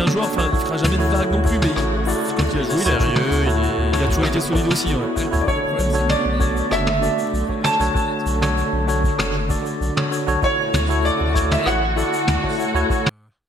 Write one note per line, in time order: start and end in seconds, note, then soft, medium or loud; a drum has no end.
0.00 0.49 A3 medium
0.00 0.49 B3 medium
0.00 0.49 D4 medium
0.06 0.18 D4 medium
0.06 0.18 F#4 medium
0.06 0.18 A4 medium
0.06 0.19 C#5 medium
0.06 mid tom medium
0.21 0.33 D4 medium
0.21 0.34 F#4 medium
0.21 0.34 A4 medium
0.21 0.34 C#5 medium
0.21 shaker medium
0.36 0.47 B1 loud
0.36 0.49 D4 medium
0.36 0.49 F#4 medium
0.36 0.49 A4 medium
0.36 0.49 C#5 loud
0.36 shaker medium
0.51 2.98 C#3 medium
0.51 13.09 D3 medium
0.51 5.43 A3 medium
0.51 0.95 E4 medium
0.51 0.95 F#4 medium
0.51 5.44 F#4 medium
0.51 0.96 A4 medium
0.51 0.96 C#5 medium
0.51 kick loud
0.51 shaker soft
0.84 1.21 D2 medium
0.84 mid tom medium
0.84 shaker medium
0.98 1.41 E4 medium
0.98 1.42 F#4 medium
0.98 1.42 A4 medium
0.98 1.42 C#5 loud
0.98 shaker soft
1.15 shaker soft
1.30 1.67 D2 medium
1.45 1.71 E4 medium
1.45 1.71 F#4 medium
1.45 1.72 A4 medium
1.45 1.72 C#5 medium
1.45 kick loud
1.45 shaker medium
1.62 mid tom medium
1.62 shaker medium
1.75 2.14 A1 medium
1.75 1.92 E4 medium
1.75 1.93 F#4 medium
1.75 1.93 A4 medium
1.75 1.93 C#5 medium
1.75 cross-stick medium
1.75 shaker soft
2.06 2.50 E4 medium
2.06 2.50 F#4 medium
2.06 2.51 A4 medium
2.06 2.51 D5 loud
2.06 shaker medium
2.25 shaker medium
2.38 2.48 D2 medium
2.38 mid tom medium
2.38 shaker soft
2.54 2.65 E4 medium
2.54 2.66 F#4 medium
2.54 2.66 A4 medium
2.54 2.66 C#5 medium
2.54 kick medium
2.68 2.81 E4 medium
2.68 2.81 F#4 medium
2.68 2.81 A4 medium
2.68 2.82 C#5 medium
2.68 shaker medium
2.84 2.95 D2 medium
2.84 2.96 E4 loud
2.84 2.97 F#4 medium
2.84 2.97 A4 medium
2.84 2.97 C#5 loud
2.84 shaker medium
2.99 5.45 B3 medium
2.99 3.43 E4 medium
2.99 3.43 F#4 medium
2.99 3.43 A4 medium
2.99 3.43 C#5 loud
2.99 kick loud
2.99 shaker soft
3.16 mid tom medium
3.31 3.68 D2 medium
3.31 shaker medium
3.46 3.89 E4 medium
3.46 3.89 F#4 medium
3.46 3.89 A4 medium
3.46 3.90 C#5 loud
3.46 shaker medium
3.63 shaker soft
3.78 4.25 D2 medium
3.92 4.18 E4 medium
3.92 4.19 F#4 medium
3.92 4.19 A4 medium
3.92 4.19 C#5 loud
3.92 mid tom medium
3.92 shaker medium
4.09 kick loud
4.09 shaker medium
4.23 4.34 A1 medium
4.23 4.40 E4 medium
4.23 4.40 F#4 medium
4.23 4.40 A4 medium
4.23 4.41 C#5 medium
4.23 cross-stick medium
4.23 shaker medium
4.54 4.97 E4 medium
4.54 4.98 F#4 medium
4.54 4.98 A4 medium
4.54 4.98 D5 medium
4.54 kick loud
4.54 shaker medium
4.70 mid tom medium
4.70 shaker medium
4.86 4.96 A1 loud
4.86 shaker soft
5.01 5.13 E4 medium
5.01 5.13 F#4 medium
5.01 5.13 A4 medium
5.01 5.14 C#5 medium
5.15 5.28 E4 medium
5.15 5.28 F#4 medium
5.15 5.29 A4 medium
5.15 5.29 C#5 medium
5.15 kick medium
5.15 shaker medium
5.31 5.42 D2 medium
5.31 5.43 E4 loud
5.31 5.44 F#4 medium
5.31 5.44 A4 medium
5.31 5.44 C#5 loud
5.31 shaker medium
5.41 5.48 D5 medium
5.46 10.38 A3 medium
5.46 7.92 B3 medium
5.46 5.90 D4 medium
5.46 5.90 F#4 medium
5.46 5.91 A4 medium
5.46 5.91 C#5 medium
5.46 6.06 C#5 medium
5.46 kick loud
5.46 shaker soft
5.79 6.16 B1 medium
5.79 shaker medium
5.93 6.36 D4 medium
5.93 6.36 F#4 medium
5.93 6.37 A4 medium
5.93 6.37 C#5 loud
5.93 shaker medium
6.09 6.73 D5 medium
6.09 mid tom medium
6.09 shaker medium
6.25 6.62 B1 medium
6.39 6.66 D4 medium
6.39 6.66 F#4 medium
6.39 6.66 A4 medium
6.39 6.66 C#5 loud
6.39 kick loud
6.39 shaker medium
6.57 shaker medium
6.70 7.09 F#1 medium
6.70 6.87 D4 medium
6.70 6.87 F#4 medium
6.70 6.88 A4 medium
6.70 6.88 C#5 medium
6.70 7.30 E5 loud
6.70 cross-stick medium
6.70 shaker soft
6.87 mid tom medium
7.01 7.45 D4 medium
7.01 7.45 F#4 medium
7.01 7.45 A4 medium
7.01 7.45 D5 loud
7.01 shaker medium
7.19 shaker medium
7.33 7.43 B1 medium
7.33 shaker soft
7.48 7.60 D4 medium
7.48 7.60 F#4 medium
7.48 7.61 A4 medium
7.48 7.61 C#5 medium
7.48 kick medium
7.63 7.76 D4 medium
7.63 7.76 F#4 medium
7.63 7.76 A4 medium
7.63 7.77 C#5 medium
7.63 8.84 A5 loud
7.63 mid tom medium
7.63 shaker medium
7.79 7.89 B1 medium
7.79 7.91 D4 loud
7.79 7.91 F#4 medium
7.79 7.92 A4 medium
7.79 7.92 C#5 loud
7.79 shaker medium
7.94 8.38 D4 medium
7.94 8.38 F#4 medium
7.94 8.38 A4 medium
7.94 8.38 C#5 medium
7.94 kick loud
7.94 shaker soft
8.26 8.63 B1 medium
8.26 shaker medium
8.41 8.84 D4 medium
8.41 8.84 F#4 medium
8.41 8.84 A4 medium
8.41 8.85 C#5 loud
8.41 mid tom medium
8.41 shaker medium
8.58 shaker soft
8.73 9.10 B1 medium
8.87 9.13 D4 medium
8.87 9.14 F#4 medium
8.87 9.14 A4 medium
8.87 9.14 C#5 loud
8.87 shaker medium
9.04 kick loud
9.04 shaker medium
9.18 9.56 F#1 medium
9.18 9.35 D4 medium
9.18 9.35 F#4 medium
9.18 9.35 A4 medium
9.18 9.36 C#5 medium
9.18 cross-stick medium
9.18 mid tom medium
9.18 shaker medium
9.49 9.92 D4 medium
9.49 9.93 F#4 medium
9.49 9.93 A4 medium
9.49 9.93 D5 loud
9.49 kick loud
9.49 shaker medium
9.66 shaker medium
9.81 9.91 B1 medium
9.81 shaker medium
9.95 10.07 D4 medium
9.95 10.08 F#4 medium
9.95 10.08 A4 medium
9.95 10.08 C#5 medium
9.95 mid tom medium
10.11 10.23 D4 medium
10.11 10.23 F#4 medium
10.11 10.24 A4 medium
10.11 10.24 C#5 medium
10.11 shaker medium
10.27 10.37 B1 medium
10.27 10.39 D4 medium
10.27 10.39 F#4 medium
10.27 10.39 A4 medium
10.27 10.39 C#5 loud
10.27 shaker medium
10.42 13.09 A3 medium
10.42 10.85 E4 medium
10.42 13.09 F#4 medium
10.42 10.85 F#4 medium
10.42 10.86 A4 medium
10.42 10.86 C#5 medium
10.42 11.07 C#5 loud
10.42 kick loud
10.42 shaker soft
10.73 11.11 D2 medium
10.73 mid tom medium
10.73 shaker medium
10.89 11.31 E4 loud
10.89 11.32 F#4 medium
10.89 11.32 A4 medium
10.89 11.32 C#5 loud
10.89 shaker medium
11.05 11.53 D5 loud
11.05 shaker soft
11.20 11.57 D2 medium
11.34 11.61 E4 medium
11.34 11.61 F#4 medium
11.34 11.61 A4 medium
11.34 11.61 C#5 loud
11.34 kick loud
11.34 shaker medium
11.51 11.67 E5 medium
11.51 mid tom medium
11.51 shaker medium
11.65 12.03 A1 medium
11.65 11.82 E4 medium
11.65 11.82 F#4 medium
11.65 11.83 A4 medium
11.65 11.83 C#5 medium
11.65 13.09 F#5 loud
11.65 cross-stick medium
11.65 shaker medium
11.96 12.40 E4 medium
11.96 12.40 F#4 medium
11.96 12.40 A4 medium
11.96 12.40 D5 loud
11.96 shaker medium
12.13 shaker medium
12.28 12.38 D2 medium
12.28 mid tom medium
12.28 shaker medium
12.43 12.55 E4 medium
12.43 12.55 F#4 medium
12.43 12.55 A4 medium
12.43 12.56 C#5 medium
12.43 kick medium
12.58 12.71 E4 medium
12.58 12.71 F#4 medium
12.58 12.71 A4 medium
12.58 12.71 C#5 medium
12.58 shaker medium
12.74 12.84 D2 medium
12.74 12.86 E4 loud
12.74 12.86 F#4 medium
12.74 12.86 A4 medium
12.74 12.87 C#5 loud
12.74 shaker soft
12.89 13.09 E4 medium
12.89 13.09 F#4 medium
12.89 13.09 A4 medium
12.89 13.09 C#5 loud
12.89 kick loud
12.89 shaker soft
13.06 mid tom medium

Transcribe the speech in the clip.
un joueur. Enfin, il fera jamais de vagues non plus, mais il, quand il a Il joué, est il a toujours, sérieux, il est. il a toujours ouais, été est solide aussi. Ouais. ah, le, pro- le problème, c'est qu'il met, euh, il met quand même deux trois matchs à se remettre euh, dans le dans le rythme à chaque fois, et euh, il se blesse deux matchs après. Donc c'est. euh,